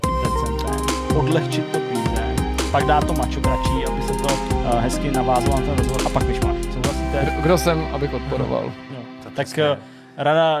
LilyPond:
<<
  \new Staff \with { instrumentName = "Flute" } { \time 4/4 \key f \dorian \tempo 4 = 141 c'''4 bes''8 c'''4. r4 | r8 bes''8 r4. c'''8 r4 | bes''4 aes''8 bes''4. r4 | r8 aes''8 r2. |
g''2. r4 | r1 | }
  \new Staff \with { instrumentName = "Synth keys" } { \time 4/4 \key f \dorian c''8. bes'8. aes'4 g'8 f'8 ees'8 | g'8 f'8 g'8 aes'4 g'8 ees'8 r8 | c''8. bes'8. aes'4 g'8 f'8 ees'8 | g'8 f'8 g'8 aes'4 g'8 f'8 r8 |
e'2. r4 | r1 | }
  \new Staff \with { instrumentName = "String section" } { \time 4/4 \key f \dorian <c c' ees' g''>1~ | <c c' ees' g''>1 | <f f' aes' c''>1~ | <f f' aes' c''>1 |
<c c' e' g'>1~ | <c c' e' g'>1 | }
  \new Staff \with { instrumentName = "Grand piano" } { \clef bass \time 4/4 \key f \dorian c8 ees4 c'8 c''8 c8 ees8 g8 | c8 ees4 c'8 c''8 c8 ees8 g8 | c8 f8 aes8 c'8 c''8 c8 f8 aes8 | c8 f8 aes8 c'8 c''8 c8 f8 aes8 |
<c e g c'>1~ | <c e g c'>1 | }
  \new Staff \with { instrumentName = "808-style bass" } { \clef bass \time 4/4 \key f \dorian c,8 c,2 c4~ c16 r16 | r8. c,8. c,8. g,16 c,8 c,4 | f,,8 f,,2 f,,4.~ | f,,8. f,,8 f,16 f,,4 f,,8 f,,4 |
c,1 | r1 | }
  \new DrumStaff \with { instrumentName = "Drums" } \drummode { \time 4/4 <hh bd>8 <hho bd>8 hh8 hh32 hh32 hh32 hh32 <hh sn>8 <hh bd>8 hh8 hh8 | hh8 hho16 bd16 hh8 <hh bd>8 <hh sn>8 <hh bd>8 \tuplet 3/2 { <hh bd>16 hh16 hh16 hh16 r16 r16 } | <hh bd>8 <hho bd>8 hh8 hh32 hh32 hh32 hh32 <hh sn>8 <hh bd>8 hh8 hh8 | hh8 <hh hho>32 hh32 <hh bd>32 hh32 hh8 <hh bd>32 hh32 hh32 hh32 <hh sn>16 hh16 <hh bd>8 <hh bd>8 hh8 |
<hho bd sn>4 r4 r4 r4 | r4 r4 r4 r4 | }
>>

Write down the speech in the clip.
tím Tencentem, odlehčit to kvízem, pak dát to mačo kratší, aby se to eh, hezky navázalo na ten rozhovor a pak myšmaš. Souhlasíte? Kdo, kdo jsem, abych odporoval? no, tak Rada